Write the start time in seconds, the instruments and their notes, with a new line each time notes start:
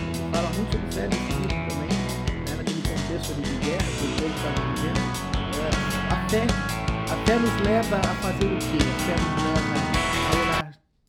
Already playing: fingered electric bass E2, clean electric guitar E3
0.14 overdriven electric guitar E3 G#3 B3 E4, closed hi-hat
0.33 fingered electric bass B1, clean electric guitar B2, overdriven electric guitar E3 G#3 B3 E4, snare
0.53 closed hi-hat
0.71 fingered electric bass E1, clean electric guitar E2, kick
0.91 overdriven electric guitar E3 G#3 B3 E4, closed hi-hat
1.11 fingered electric bass B1, clean electric guitar B2, overdriven electric guitar E3 G#3 B3 E4, snare
1.29 fingered electric bass C#2, clean electric guitar C#3, kick, closed hi-hat
1.49 fingered electric bass E2, clean electric guitar E3, kick
1.69 overdriven electric guitar E3 G#3 B3 E4, closed hi-hat
1.88 fingered electric bass B1, clean electric guitar B2, overdriven electric guitar E3 G#3 B3 E4, snare
2.09 closed hi-hat
2.26 fingered electric bass E1, clean electric guitar E2, kick
2.45 overdriven electric guitar E3 G#3 B3 E4, closed hi-hat
2.64 overdriven electric guitar E3 G#3 B3 E4, muted fingered electric bass stroke, muted clean electric guitar stroke, snare
2.85 fingered electric bass F#1, clean electric guitar F#2, kick, closed hi-hat
2.96 snare
3.23 overdriven electric guitar E3 G#3 B3 E4, closed hi-hat
3.41 fingered electric bass E1, clean electric guitar E2, overdriven electric guitar E3 G#3 B3 E4, snare
3.62 fingered electric bass D2, clean electric guitar D3, snare
3.79 fingered electric bass B1, overdriven electric guitar B2 F#3 A3 D#4, clean electric guitar B2, kick, crash
3.98 fingered electric bass B1, closed hi-hat
4.18 fingered electric bass B1, clean electric guitar B3, kick, snare
4.37 fingered electric bass B1, clean electric guitar F#3, closed hi-hat
4.56 fingered electric bass B1, clean electric guitar A3, kick
4.76 fingered electric bass B1, clean electric guitar F#3, closed hi-hat
4.95 fingered electric bass B1, clean electric guitar B3, kick, snare
5.14 fingered electric bass F#1, overdriven electric guitar F#2 C#3 F#3 A3 C#4, clean electric guitar F#3, closed hi-hat
5.34 fingered electric bass F#1, clean electric guitar F#3, kick
5.53 fingered electric bass F#1, closed hi-hat
5.72 fingered electric bass F#1, clean electric guitar C#4, kick, snare
5.90 fingered electric bass F#1, clean electric guitar F#3, closed hi-hat
6.10 fingered electric bass A1, clean electric guitar A3, kick
6.29 fingered electric bass F#1, clean electric guitar F#3, closed hi-hat
6.49 fingered electric bass G#1, clean electric guitar C#4, kick, snare
6.69 fingered electric bass A1, overdriven electric guitar A2 E3 A3 C#4 E4, clean electric guitar A2, closed hi-hat
6.87 fingered electric bass A1, clean electric guitar A2, kick
7.06 fingered electric bass A1, closed hi-hat
7.26 fingered electric bass A1, clean electric guitar C#4, kick, snare
7.46 fingered electric bass A1, clean electric guitar E3, closed hi-hat
7.65 fingered electric bass A1, clean electric guitar G#3, kick
7.83 fingered electric bass A1, clean electric guitar E3, closed hi-hat
8.03 fingered electric bass A#1, clean electric guitar C#4, kick, snare
8.22 fingered electric bass B1, overdriven electric guitar B2 F#3 A3 D#4, clean electric guitar B2, closed hi-hat
8.41 fingered electric bass B1, clean electric guitar B2, kick
8.61 fingered electric bass B1, closed hi-hat
8.79 fingered electric bass B1, clean electric guitar B3, kick, snare
8.99 fingered electric bass B1, clean electric guitar D#3, closed hi-hat
9.18 fingered electric bass D#2, clean electric guitar A3, kick, snare
9.37 fingered electric bass B1, clean electric guitar D#3, snare
9.56 fingered electric bass A2, clean electric guitar B3, kick, snare
9.74 fingered electric bass D#2, clean electric guitar D#3, snare
9.92 fingered electric bass E1, clean electric guitar E2 E3 F#3 B3 E4 F#4, overdriven electric guitar E3 F#3, kick, crash
9.97 overdriven electric guitar B3 E4
10.12 fingered electric bass E1, clean electric guitar E2 E3 F#3 B3 E4 F#4, overdriven electric guitar E3 F#3 B3 E4, closed hi-hat
10.22 closed hi-hat
10.32 fingered electric bass E1, clean electric guitar E2 E3 F#3 B3 E4 F#4, overdriven electric guitar E3 F#3 B3 E4, kick, snare, closed hi-hat
10.42 closed hi-hat
10.52 fingered electric bass E1, clean electric guitar E2 E3 F#3 B3 E4 F#4, overdriven electric guitar E3 F#3 B3 E4, closed hi-hat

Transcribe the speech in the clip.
Ele fala muito sobre fé nesse livro também, né, naquele contexto ali de guerra que o povo estava vivendo. É, a fé, a fé nos leva a fazer o quê? A fé nos leva a orar.